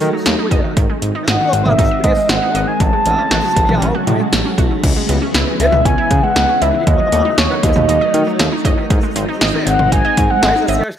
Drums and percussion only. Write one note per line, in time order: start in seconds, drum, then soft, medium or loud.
0.00 closed hi-hat medium
0.26 snare loud
0.26 closed hi-hat medium
0.51 kick medium
0.51 closed hi-hat medium
0.77 kick loud
0.77 closed hi-hat medium
1.02 closed hi-hat medium
1.28 snare loud
1.28 closed hi-hat medium
1.53 closed hi-hat medium
1.66 mid tom loud
1.79 kick medium
1.79 closed hi-hat medium
2.04 kick medium
2.04 closed hi-hat medium
2.29 snare loud
2.29 closed hi-hat medium
2.55 closed hi-hat medium
2.80 kick loud
2.80 closed hi-hat medium
3.06 closed hi-hat medium
3.31 snare loud
3.31 closed hi-hat medium
3.56 kick medium
3.56 closed hi-hat medium
3.69 mid tom loud
3.82 closed hi-hat medium
4.07 closed hi-hat medium
4.07 mid tom medium
4.33 snare loud
4.33 closed hi-hat medium
4.58 kick medium
4.58 closed hi-hat medium
4.84 kick loud
4.84 closed hi-hat medium
4.84 crash loud
5.09 closed hi-hat medium
5.34 snare loud
5.34 closed hi-hat medium
5.60 closed hi-hat medium
5.72 mid tom loud
5.85 kick medium
5.85 closed hi-hat medium
6.11 kick medium
6.11 closed hi-hat medium
6.36 snare loud
6.36 closed hi-hat medium
6.62 closed hi-hat medium
6.62 cowbell medium
6.87 kick loud
6.87 closed hi-hat medium
7.12 closed hi-hat medium
7.38 snare loud
7.38 closed hi-hat medium
7.63 kick medium
7.63 closed hi-hat medium
7.76 mid tom loud
7.89 closed hi-hat medium
8.14 closed hi-hat medium
8.39 snare loud
8.39 closed hi-hat medium
8.65 kick loud
8.65 closed hi-hat medium
8.65 cowbell medium
8.90 kick loud
8.90 closed hi-hat medium
9.16 closed hi-hat medium
9.41 snare loud
9.41 closed hi-hat medium
9.67 closed hi-hat medium
9.79 mid tom loud
9.92 kick medium
9.92 closed hi-hat medium
10.17 kick loud
10.17 closed hi-hat medium
10.43 snare loud
10.43 closed hi-hat medium
10.68 closed hi-hat medium
10.68 cowbell medium